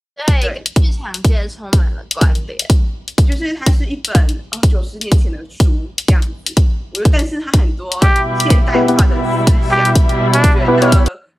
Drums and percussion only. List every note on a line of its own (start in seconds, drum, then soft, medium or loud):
0.28 kick loud
0.28 closed hi-hat medium
0.42 closed hi-hat soft
0.66 closed hi-hat medium
0.76 kick loud
0.76 closed hi-hat medium
1.14 closed hi-hat soft
1.25 kick loud
1.25 closed hi-hat medium
1.73 kick medium
1.73 closed hi-hat medium
2.11 closed hi-hat medium
2.21 kick loud
2.21 closed hi-hat medium
2.35 closed hi-hat soft
2.59 closed hi-hat medium
2.70 kick loud
2.70 closed hi-hat medium
3.08 closed hi-hat soft
3.18 kick loud
3.18 closed hi-hat medium
3.32 closed hi-hat soft
3.66 kick loud
3.66 closed hi-hat medium
4.05 closed hi-hat soft
4.15 kick loud
4.15 closed hi-hat medium
4.29 closed hi-hat soft
4.53 closed hi-hat medium
4.63 kick loud
4.63 closed hi-hat medium
5.01 closed hi-hat soft
5.12 kick loud
5.12 closed hi-hat medium
5.60 kick loud
5.60 closed hi-hat medium
5.98 closed hi-hat soft
6.08 kick loud
6.08 closed hi-hat medium
6.22 closed hi-hat soft
6.46 closed hi-hat soft
6.57 kick loud
6.57 closed hi-hat medium
6.95 closed hi-hat soft
7.05 kick loud
7.05 closed hi-hat medium
7.19 closed hi-hat soft
7.54 kick loud
7.54 closed hi-hat medium
7.92 closed hi-hat soft
8.02 kick loud
8.02 closed hi-hat medium
8.16 closed hi-hat soft
8.40 closed hi-hat soft
8.50 kick loud
8.50 closed hi-hat medium
8.88 closed hi-hat soft
8.99 kick loud
8.99 closed hi-hat medium
9.47 kick loud
9.47 closed hi-hat medium
9.85 closed hi-hat soft
9.95 kick loud
9.95 closed hi-hat medium
10.09 closed hi-hat soft
10.34 closed hi-hat medium
10.44 kick loud
10.44 closed hi-hat medium
10.82 closed hi-hat soft
10.92 kick loud
10.92 closed hi-hat medium